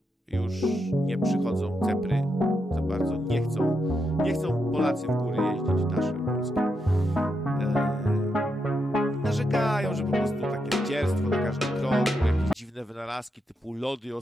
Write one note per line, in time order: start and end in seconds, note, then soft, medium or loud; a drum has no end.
0.33 0.78 F#2 medium
0.33 2.68 F#3 medium
0.33 2.68 C#4 medium
0.33 2.68 G#4 medium
0.33 5.04 A#4 medium
0.62 0.75 G#3 medium
0.62 0.75 A#3 medium
0.62 0.75 F#4 medium
0.92 1.37 C#3 medium
1.22 1.34 G#3 medium
1.22 1.35 A#3 medium
1.22 1.35 F#4 medium
1.52 1.97 F#2 medium
1.81 1.94 G#3 medium
1.81 1.94 A#3 medium
1.81 1.94 F#4 medium
2.11 2.56 C#3 medium
2.40 2.53 G#3 medium
2.40 2.53 A#3 medium
2.40 2.54 F#4 medium
2.71 3.15 D#2 medium
2.71 7.42 D#3 medium
2.71 5.06 C#4 medium
2.71 7.42 F#4 medium
3.00 3.13 F#3 medium
3.00 3.13 C#4 medium
3.00 3.13 D#4 medium
3.30 3.75 A#2 medium
3.59 3.72 F#3 medium
3.59 3.72 C#4 medium
3.59 3.72 D#4 medium
3.89 4.34 D#2 medium
4.19 4.31 F#3 medium
4.19 4.32 C#4 medium
4.19 4.32 D#4 medium
4.49 4.94 A#2 medium
4.78 4.91 F#3 medium
4.78 4.91 C#4 medium
4.78 4.91 D#4 medium
5.08 5.53 B2 medium
5.08 7.43 B3 medium
5.08 9.79 G#4 medium
5.38 5.50 G#3 medium
5.38 5.50 B3 medium
5.38 5.51 D#4 medium
5.68 6.12 F#2 medium
5.97 6.10 G#3 medium
5.97 6.10 B3 medium
5.97 6.10 D#4 medium
6.27 6.72 B2 medium
6.56 6.69 G#3 medium
6.56 6.69 B3 medium
6.56 6.69 D#4 medium
6.86 7.31 F#2 medium
7.16 7.28 G#3 medium
7.16 7.29 B3 medium
7.16 7.29 D#4 medium
7.46 7.91 C#3 medium
7.46 12.53 C#3 medium
7.46 12.17 G#3 medium
7.46 9.81 F4 medium
7.75 7.88 G#3 medium
7.75 7.88 C#4 medium
7.75 7.88 F4 loud
8.05 8.50 G#2 medium
8.34 8.47 G#3 medium
8.34 8.47 C#4 medium
8.34 8.48 G#4 medium
8.64 9.09 C#3 medium
8.94 9.07 G#3 medium
8.94 9.07 C#4 medium
8.94 9.07 G#4 loud
9.24 9.69 G#2 medium
9.53 9.66 G#3 medium
9.53 9.66 C#4 medium
9.53 9.66 F4 medium
9.83 10.28 F#2 medium
9.83 12.19 F#4 medium
9.83 12.53 A#4 loud
10.13 10.25 G#3 medium
10.13 10.26 A#3 medium
10.13 10.26 F#4 medium
10.43 10.88 C#3 medium
10.72 10.85 G#3 medium
10.72 10.85 A#3 medium
10.72 10.85 F#4 medium
10.72 finger snap medium
10.72 snare loud
11.02 11.47 F#2 medium
11.32 11.44 G#3 medium
11.32 11.44 A#3 medium
11.32 11.45 F#4 medium
11.61 12.06 C#3 medium
11.61 snare medium
11.91 12.04 G#3 medium
11.91 12.04 A#3 medium
11.91 12.04 F#4 medium
12.06 finger snap medium
12.06 snare loud
12.21 12.53 D#2 medium
12.21 12.53 F#3 medium
12.21 12.53 D#4 medium